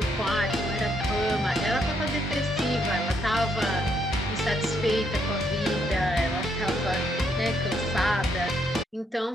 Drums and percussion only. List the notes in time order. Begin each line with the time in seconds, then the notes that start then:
0.02 kick, ride
0.27 ride
0.53 snare, ride
0.79 ride
1.04 kick, ride
1.30 ride
1.56 snare, ride
1.81 kick, ride
2.07 ride
2.33 ride
2.59 snare, ride
2.85 ride
3.10 kick, ride
3.37 ride
3.62 snare, ride
3.87 kick, ride
4.13 kick, ride
4.39 ride
4.64 snare, ride
4.89 ride
5.15 kick, ride
5.41 ride
5.66 snare, ride
5.91 kick, ride
6.17 kick, ride
6.43 ride
6.68 snare, ride
6.94 ride
7.19 kick, ride
7.46 ride
7.72 snare, ride
7.98 kick, ride
8.24 kick, ride
8.50 ride
8.75 snare, ride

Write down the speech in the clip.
o quarto, não era a cama, ela estava depressiva, ela estava insatisfeita com a vida, ela estava né, cansada, então